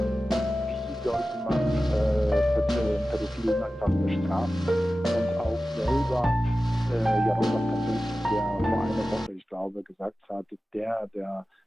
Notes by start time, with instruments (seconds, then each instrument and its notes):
Already playing: upright bass C2, grand piano E3 G3 A3 C4 C5 D5
0.31 grand piano E5, brush sweep, snare, hi-hat pedal
1.12 grand piano F5, muted upright bass stroke
1.48 upright bass C2, grand piano D3 D#3 F3 A#3 D#5, brush sweep, snare
2.32 grand piano D5
2.69 brush sweep, snare, hi-hat pedal
3.48 grand piano C5
3.86 upright bass F2, grand piano D#3 G3 C4 D4, brush sweep
4.68 grand piano A#4
5.05 grand piano D5, brush sweep, snare, hi-hat pedal
5.44 upright bass D#2
5.84 upright bass C2, grand piano A#5
6.23 upright bass A#1, grand piano A5, brush sweep
7.06 grand piano G5
7.40 grand piano F3 A3 C4 D4, brush sweep, snare, hi-hat pedal
8.25 grand piano A#5
8.58 upright bass F1, grand piano A#3 D4 E4, brush sweep
8.64 grand piano A5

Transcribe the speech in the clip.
wie sollte man Pädophilen einfach bestrafen und auch selber äh, Jarosław Kaczynski, der vor einer Woche, ich glaube, gesagt hat, der, der